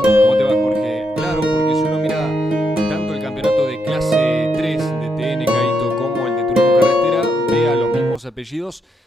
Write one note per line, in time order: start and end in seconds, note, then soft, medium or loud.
0.04 2.74 G#2 medium
0.04 1.14 C5 loud
0.49 0.75 D#4 soft
0.75 1.84 D#4 soft
1.16 2.08 D#3 medium
1.16 1.41 A#4 medium
1.42 2.09 A#4 medium
1.85 2.50 D#4 soft
2.09 2.74 D#3 medium
2.09 2.76 G#4 medium
2.51 2.73 D#4 soft
2.76 5.45 G#2 medium
2.76 3.43 G#4 medium
3.44 4.54 C5 medium
3.87 4.78 D#3 medium
4.12 5.22 D#5 medium
4.54 5.45 G#4 soft
4.79 5.44 D#3 medium
5.22 5.45 D#4 soft
5.47 7.50 A#2 medium
5.47 6.56 C#5 loud
5.90 6.15 F4 soft
6.15 8.15 F4 soft
6.56 8.15 A#3 medium
6.56 6.81 C5 medium
6.82 7.23 C#5 loud
7.23 7.47 A#4 medium
7.48 7.93 A#2 medium
7.48 8.15 A#4 medium
7.94 8.15 C3 medium